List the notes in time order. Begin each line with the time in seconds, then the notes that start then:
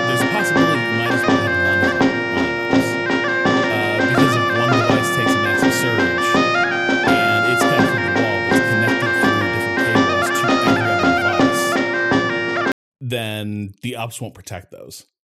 Already playing: A#2 D5
0.02 snare
0.20 A#4, snare
0.38 C5, snare
0.56 D5, concert bass drum, snare
0.75 A#4
0.92 snare
1.06 D5
1.10 C5, snare
1.24 D#5
1.28 D5, concert bass drum, snare
1.39 D5
1.47 C5
1.65 snare
1.83 snare
1.88 D5
1.92 C5
2.01 A#4, concert bass drum, snare
2.37 snare
2.73 concert bass drum, snare
2.91 snare
3.06 A#4 C5, snare
3.24 C5 D5, snare
3.45 D5, concert bass drum, snare
3.64 A#4
3.82 snare
3.99 C5, snare
4.15 D5 F5, concert bass drum, snare
4.33 D#5
4.37 D5
4.49 C5
4.54 D5, snare
4.68 F5, snare
4.73 D#5
4.81 D#5 F5
4.89 D5, concert bass drum, snare
5.26 snare
5.45 C5
5.56 C5
5.62 A#4, concert bass drum, snare
5.81 snare
5.98 C5, snare
6.17 D5, snare
6.34 D#5, concert bass drum, snare
6.55 F5
6.64 G#5
6.71 G5, snare
6.89 snare
7.04 A5, concert bass drum, snare
7.08 F5
7.43 snare
7.61 D5, snare
7.79 C5, concert bass drum, snare
7.84 D5
7.89 C5
7.98 A#4
8.08 C5
8.16 A#4, snare
8.51 C5, concert bass drum, snare
8.69 snare
8.87 A#4, snare
9.02 C5 D5, snare
9.23 D5, concert bass drum, snare
9.41 A#4
9.59 snare
9.77 C5, snare
9.95 D5, concert bass drum, snare
10.09 D#5
10.13 D5
10.22 F5
10.26 C5
10.30 D5, snare
10.44 F5
10.48 D#5, snare
10.67 F5, concert bass drum, snare
10.77 A5
10.81 G5
10.85 F5
10.99 D#5
11.03 F5, snare
11.18 F5 G5
11.29 G5
11.33 D#5
11.39 D5, concert bass drum, snare
11.58 snare
11.72 F5, snare
11.76 A#4
11.93 C5, snare
12.11 D5, concert bass drum, snare
12.30 A#4
12.48 snare
12.57 F5
12.61 D5
12.65 C5, snare